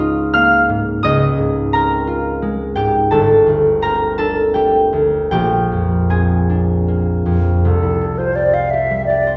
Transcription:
0.00 1.03 C#2 medium
0.00 0.68 G#2 soft
0.00 2.17 G#3 medium
0.00 3.13 D#4 medium
0.00 2.06 F4 medium
0.00 1.07 A#4 medium
0.00 1.07 C#5 medium
0.00 1.03 D#5 medium
0.00 1.06 A#5 medium
0.00 1.06 C#6 loud
0.00 1.02 D#6 loud
0.34 1.06 A#3 medium
0.34 4.25 F5 medium
0.34 4.24 F6 loud
0.69 1.07 G#2 medium
1.03 3.14 C#2 medium
1.03 3.14 D#5 medium
1.03 3.13 D#6 loud
1.38 2.75 G#2 soft
1.73 3.81 C4 medium
1.73 3.15 A#4 medium
1.73 3.14 A#5 medium
2.07 5.97 F4 medium
2.42 3.14 G#3 medium
2.76 3.14 G#2 medium
2.76 4.54 G4 medium
2.76 3.36 G5 loud
3.11 5.35 G1 medium
3.11 4.17 A4 medium
3.11 4.17 A5 loud
3.47 4.91 D2 soft
3.82 6.09 C4 medium
3.82 7.66 A#4 medium
3.82 4.43 A#5 loud
4.18 6.48 D4 medium
4.18 5.35 A4 medium
4.18 5.35 A5 loud
4.54 5.35 A3 medium
4.54 5.31 G4 medium
4.54 5.30 G5 medium
4.93 5.35 D2 soft
5.31 7.65 A#1 medium
5.31 8.00 G4 medium
5.31 9.21 G5 loud
5.72 7.24 F2 soft
6.10 9.36 C4 medium
6.10 7.66 G#4 medium
6.10 7.65 G#5 medium
6.50 7.66 D4 soft
6.88 7.66 A#3 medium
7.26 7.66 F2 medium
7.63 9.36 C2 medium
7.63 8.20 A4 medium
7.82 9.36 E4 soft
8.01 8.36 G4 soft
8.18 8.49 F4 soft
8.18 8.37 C5 medium
8.36 8.72 G4 soft
8.36 8.55 D5 medium
8.53 9.26 C5 soft
8.53 8.72 F5 medium
8.70 9.08 G4 soft
8.70 9.06 E5 medium
8.91 9.36 G3 soft
9.06 9.36 G4 medium
9.06 9.36 D5 medium
9.27 9.36 C5 soft

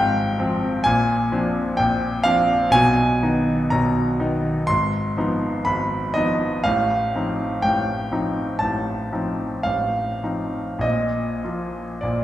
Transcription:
0.00 0.88 G#1 medium
0.00 0.88 G#2 medium
0.00 0.39 F3 soft
0.00 0.40 C4 medium
0.00 0.88 F5 loud
0.00 0.84 G5 loud
0.39 0.81 F3 medium
0.39 0.82 C4 medium
0.84 1.30 A#1 medium
0.84 1.31 A#2 medium
0.84 1.78 G#5 loud
1.32 1.75 F3 medium
1.32 1.75 C4 medium
1.32 1.75 D4 medium
1.77 2.24 A#1 medium
1.77 2.24 A#2 medium
1.77 2.25 G5 medium
2.24 2.69 F3 medium
2.24 2.69 C4 medium
2.24 2.69 D4 medium
2.24 2.72 F5 loud
2.70 3.19 B1 medium
2.70 3.21 B2 medium
2.70 3.71 G#5 loud
3.22 3.67 D#3 soft
3.22 3.68 B3 medium
3.22 3.68 D#4 medium
3.70 4.18 B1 medium
3.70 4.19 B2 medium
3.70 4.68 A#5 medium
4.20 4.64 D#3 soft
4.20 4.64 B3 medium
4.20 4.64 D#4 medium
4.67 5.16 G#1 medium
4.67 5.16 G#2 medium
4.67 5.66 C6 loud
5.17 5.62 F3 medium
5.17 5.63 B3 soft
5.17 5.63 D#4 medium
5.65 6.14 G#1 medium
5.65 6.14 G#2 medium
5.65 6.15 B5 loud
6.14 6.61 F3 soft
6.14 6.61 B3 medium
6.14 6.61 D#4 medium
6.14 6.64 D#5 loud
6.64 7.13 A1 medium
6.64 7.13 A2 medium
6.64 7.63 F5 medium
7.15 7.60 F3 soft
7.15 7.60 C4 soft
7.15 7.60 D#4 soft
7.62 8.10 A1 medium
7.62 8.10 A2 medium
7.62 8.60 G5 medium
8.12 8.57 F3 soft
8.12 8.57 C4 soft
8.12 8.57 D#4 medium
8.59 9.10 A1 medium
8.59 9.10 A2 soft
8.59 9.65 A5 medium
9.12 9.62 F3 soft
9.12 9.62 C4 soft
9.12 9.62 D#4 soft
9.63 10.21 A1 soft
9.63 10.21 A2 soft
9.63 10.82 F5 medium
10.23 10.80 F3 soft
10.23 10.80 C4 soft
10.23 10.80 D#4 soft
10.79 11.40 A#1 soft
10.79 12.02 D#5 medium
10.83 11.42 A#2 medium
11.44 11.99 F3 soft
11.44 11.99 A#3 soft
11.44 11.99 F4 soft
12.01 12.24 A#1 soft
12.01 12.24 A#2 soft
12.01 12.24 D5 medium

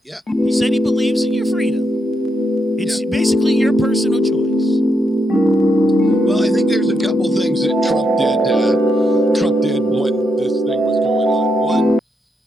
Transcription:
0.26 3.11 A3 medium
0.26 3.12 C4 medium
0.32 3.14 E4 medium
0.32 3.15 G4 medium
0.38 3.17 B4 medium
3.12 5.26 A3 medium
3.12 5.27 C4 medium
3.18 5.29 E4 medium
3.18 5.30 G4 medium
3.24 5.31 A4 medium
5.30 6.03 G3 medium
5.30 6.03 C#4 medium
5.30 6.04 D#4 medium
5.34 6.05 F4 medium
5.34 6.05 A#4 medium
5.99 8.48 A3 medium
5.99 8.49 C4 medium
6.05 8.50 E4 medium
6.05 7.46 F#4 medium
6.11 7.47 B4 medium
7.69 7.83 E5 soft
7.69 7.82 A5 medium
7.84 8.04 C5 medium
7.84 8.04 F#5 medium
8.05 8.18 B4 medium
8.05 8.18 E5 medium
8.19 8.40 A4 medium
8.19 8.40 D5 medium
8.41 8.53 F#4 medium
8.41 8.74 C5 medium
8.49 11.33 A3 medium
8.49 11.35 D4 medium
8.55 11.36 F#4 medium
8.55 11.37 G4 medium
8.60 11.39 B4 medium
10.69 11.02 E5 medium
11.05 11.25 F#5 medium
11.26 11.72 A5 medium
11.70 11.99 A3 medium
11.70 11.99 C4 medium
11.75 11.99 E4 medium
11.75 11.99 G4 medium
11.81 11.99 B4 medium

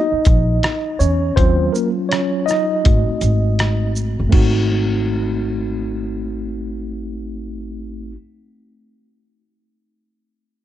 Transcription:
0.00 0.96 D#4 medium
0.00 1.03 D#5 loud
0.12 muted upright bass stroke soft
0.25 0.57 A#1 medium
0.25 kick medium
0.25 closed hi-hat soft
0.25 shaker soft
0.63 cross-stick loud
0.63 closed hi-hat medium
0.99 1.30 E2 medium
0.99 1.35 C#4 medium
0.99 1.38 C#5 medium
0.99 shaker medium
1.36 1.68 D#2 loud
1.36 2.81 F#3 medium
1.36 1.72 C4 medium
1.36 2.10 C#4 medium
1.36 2.82 F4 medium
1.36 1.75 C5 loud
1.36 kick medium
1.36 closed hi-hat medium
1.73 1.91 A#3 medium
1.73 1.90 A#4 medium
1.73 shaker soft
2.09 2.45 C#4 medium
2.09 2.48 C#5 medium
2.09 cross-stick medium
2.09 closed hi-hat medium
2.46 3.92 D#4 medium
2.46 3.91 D#5 medium
2.46 shaker soft
2.51 cross-stick soft
2.84 3.05 G#1 medium
2.84 4.28 A3 medium
2.84 4.29 C4 soft
2.84 4.29 F#4 medium
2.84 kick medium
2.84 closed hi-hat medium
3.08 muted upright bass stroke soft
3.21 4.15 G#1 medium
3.21 closed hi-hat soft
3.21 shaker soft
3.59 cross-stick medium
3.59 closed hi-hat medium
3.96 shaker soft
4.19 4.31 F#1 medium
4.29 8.14 G#1 medium
4.29 8.11 A3 medium
4.29 8.13 C4 medium
4.29 8.14 D#4 medium
4.29 kick medium
4.29 crash medium
4.34 8.16 F#4 medium

